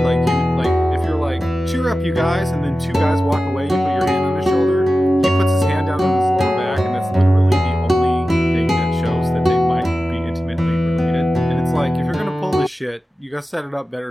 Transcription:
nylon-string guitar
Already playing: E2 B2 E3 B4
0.27 G#4
0.64 E2 F#4
1.04 E4
1.41 E3 E4
2.16 B2 E4
2.94 F#2 A4
3.32 G#4
3.70 F#3 F#4
4.01 F#4
4.07 G#4
4.46 C#3 F#4
4.86 C#4
5.23 F#2 C#5
5.62 A4
5.99 F#3 F#4
6.38 A2 G#4
6.76 G#2 F#4
7.14 F#2
7.52 E2 G#4
7.90 F#4
8.28 E3 E4
8.69 G#4
9.05 B2
9.45 F#4
9.82 E2 E4
10.58 E3
10.98 B3
11.35 B2 B3
11.75 E4
12.14 D3
12.53 F#4

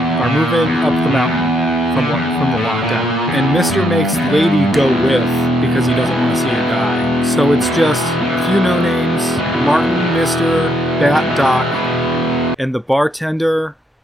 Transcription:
distorted electric guitar
Already playing: E2
0.23 A#2
0.65 E2
1.10 B2
1.26 E2
1.95 D3
2.13 E2
2.56 A2
2.83 A#2
3.27 E2
3.70 G2
4.14 E2
4.29 G2
4.73 E2 B2 E3
5.87 E2 B2 E3
6.04 E2 B2 E3
6.47 E2 B2 E3
7.61 E2 B2 E3
7.78 E2 B2 E3
8.21 E2 B2 E3
9.37 E2 B2 E3
9.54 E2 B2 E3
9.96 E2 B2 E3
11.13 E2 B2 E3
11.28 E2 B2 E3
11.72 E2 B2 E3

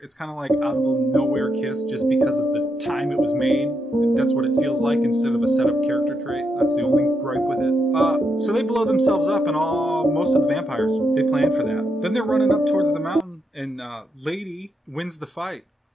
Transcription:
grand piano
0.50 D4 D5
0.71 C4 C5
1.14 D4 D5
1.35 A3 A4
2.00 C4 C5
2.21 D4 D5
2.86 F4 F5
3.18 D4 D5
3.39 C4 C5
3.50 D4 D5
3.93 A#3 A#4
4.14 C4 C5
4.57 D4 D5
4.79 A#3 A#4
5.43 C4 C5
5.64 D4 D5
6.28 F4 F5
6.60 D4 D5
6.82 C4 C5
6.92 D4 D5
7.35 F4 F5
7.57 C4 C5
8.00 D4 D5
8.21 A3 A4
8.86 C4 C5
9.07 D4 D5
9.71 F4 F5
10.04 D4 D5
10.25 C4 C5
10.35 D4 D5
10.78 A3 A4
11.00 C4 C5
11.43 D4 D5
11.64 A3 A4
12.28 C4 C5
12.50 D4 D5
13.14 E4 E5

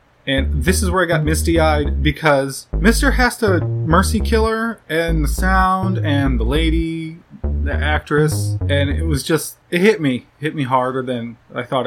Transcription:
analog synth bass
0.38 D2
0.67 D#2
1.12 D#3
1.26 D#2
1.56 D#2
1.85 C#2
2.73 G#1
3.47 G#2
3.61 A#2
3.91 D#2
4.20 C#2
5.08 A1
5.38 A#1
5.83 A#2
5.96 G#2
6.26 A#1
6.55 A#1
7.44 D2
7.73 D#2
8.18 D#3
8.31 G#2
8.61 F#2
8.90 D#2

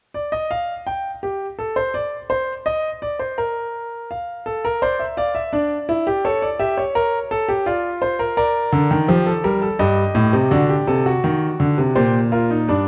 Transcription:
grand piano
0.14 D5
0.32 D#5
0.51 F5
0.87 G5
1.23 G4
1.59 A4
1.76 C5
1.94 D5
2.30 C5
2.66 D#5
3.02 D5
3.19 C5
3.38 A#4
4.11 F5
4.46 A4
4.65 A#4
4.82 C5 D5
4.99 E5
5.17 D5 F5
5.35 E5
5.53 D4 D5
5.89 E4
6.07 G4
6.25 A4 C#5
6.42 D5
6.59 G4 E5
6.78 C#5
6.95 A#4
7.31 A4
7.48 G4
7.66 F4 D5
8.02 C5
8.19 A#4
8.37 A#4 D5
8.72 D3
8.91 D#3
9.08 F3 G4
9.26 A4
9.44 G3 A#4
9.62 A4
9.79 G2 G4 D#5
10.15 A2
10.33 C3
10.51 D3 F#4 D5
10.69 G4
10.87 C3 A4
11.06 F#4
11.24 D#3
11.60 D3
11.78 C3
11.95 A#2 G4 C5
12.32 F4 A#4
12.51 D#4
12.68 G2 D4 D5

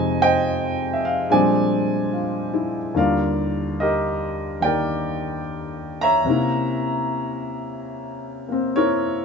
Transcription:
upright piano
Already playing: F2 C3 G#3 D#4 C5 D#5 G#5
0.22 C5 D#5 G5
0.93 E5
1.05 F5
1.30 A#2 F3 G3 G#3 C4 D4 C5 D5 G#5
2.13 F4
2.54 E4
2.94 D#2 D3 G3 F4 A#4 D5 F5
3.80 G4 A#4 D#5
4.60 D#3 A#3 G4 G5
4.64 A#4 D5
6.01 C#5 E5 A#5
6.25 C3 A#3 C#4
6.29 E4
8.49 A#3 C4
8.76 E4 A#4 C#5

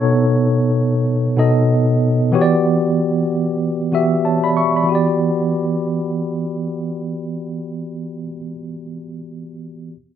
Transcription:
tine electric piano
Already playing: B2 B3 D#4 A4 C#5
1.37 B2 B3 D#4 A4 D#5
2.32 E3 B3 F#4 G4 C#5
2.42 D5
3.92 E3 B3 F#4 G4 E5
4.25 C#5 A5
4.44 D5 B5
4.57 E5 C#6
4.76 D5 B5
4.83 E3 B3
4.89 F#4 G4
4.95 D5

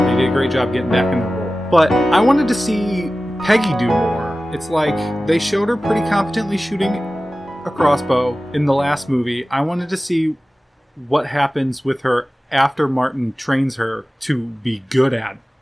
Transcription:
grand piano
Already playing: F#1 F#2 F#4 B4 F#5
0.00 D#4
0.90 F#1 F#2 C#4 F#4 A#4 E5
1.89 B1 B2 D4 F#4 B4 F#5
1.96 D#4
3.40 A#5 D#6
3.56 F#5 B5
3.71 C#5 F#5
3.87 E2 E3 E4 G#4 B4 G#5
4.86 G#1 G#2 D#4 G#4 C5 F#5
5.83 E2 E3 E4 G#4 C#5 G#5
6.80 F#1 F#2 E4 G#4 B4 F#5
7.15 E5
7.32 G#5
7.48 B5
7.78 F#1 F#2 D#4 F#4 B4 F#5
8.78 F#1 F#2 C#4 F#4 A#4 D#5
8.86 E5
9.76 B1 B2 D#4 F#4 B4 F#5
10.76 D#4 F#4 B4 C#5
11.10 F#5 B5
11.26 D#5 G#5
11.42 C#5 F#5 G#5
11.59 A#4 D#5

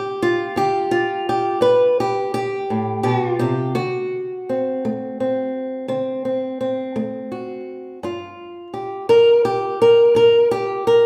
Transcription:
steel-string acoustic guitar
Already playing: G2 G4
0.22 F4
0.56 D3 G4
0.91 F4
1.29 G4
1.61 G2 B4
2.00 G4
2.34 G4
2.70 A2
3.03 B2 F#4
3.30 F4
3.39 C3 G4
3.75 D3 F#4
4.49 C4
4.85 A3
5.20 C4
5.88 D3 C4
6.25 C4
6.61 C4
6.96 A3
7.32 F#4
8.03 G2 F4
8.74 G4
9.09 G2 A#4
9.45 G4
9.82 A#4
10.15 G2 A#4
10.51 G4
10.87 A#4

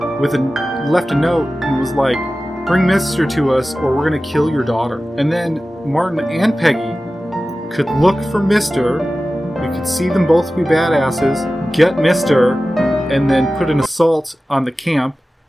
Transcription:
grand piano
Already playing: A#1 A#3 D4 F4 A#4 A#5
0.01 D4 D5 D6
0.18 F4
0.31 A#3
0.45 D4
0.56 F4 G5 G6
0.71 A#3
0.85 D4
0.99 F4
1.10 C2 F5 F6
1.26 D#4
1.38 F4
1.52 A3
1.62 D#4 A5 A6
1.76 F4
1.90 A3
2.03 D#4
2.14 F4 C6 C7
2.29 A3
2.42 D#4
2.56 F4
2.67 D2 F5 F6
2.82 D4
2.96 F4
3.10 A#3
3.24 D#2
3.38 G4
3.51 D#4
3.65 A#3
3.76 F2 C5 C6
3.93 F#4
4.06 D#4
4.22 A3
4.34 A#2 A#4 A#5
4.52 D4
4.67 F4
4.83 A#3
4.98 D4
5.12 F4
5.28 A#3
5.44 D4
5.59 F4
5.76 A#3
5.91 D4
6.05 F4
6.17 A#2 D4 D5
6.35 A#3
6.49 D4
6.63 A#3
6.74 F4 F5
6.91 F3
7.06 D4
7.21 A#3
7.32 F3 A#4 A#5
7.48 A#3
7.63 D4
7.77 A#3
7.87 D2 A4 A5
8.04 D4
8.18 A#3
8.32 F3
8.60 D4
8.71 A#3 F4 F5
8.88 F3
8.99 D3 D4 D5
9.16 D4
9.31 A#3
9.44 F3
9.56 F2 C4 C5
9.72 C4
9.86 A3
9.99 F3
10.10 D4 D5
10.27 C4
10.41 A3
10.55 F3
10.66 C3 G4 G5
10.82 C4
10.95 A3
11.07 F3
11.18 A1 F4 F5
11.34 C4
11.46 A3
11.61 F3
11.86 C4
11.98 A3 D4 D5
12.13 F3
12.23 A2 C4 C5
12.39 C4
12.53 A3
12.66 F3
12.77 C2 D#4 D#5
12.93 D#4
13.06 A3
13.19 G3
13.29 G4 G5
13.45 D#4
13.58 A3
13.71 G3
13.82 C6

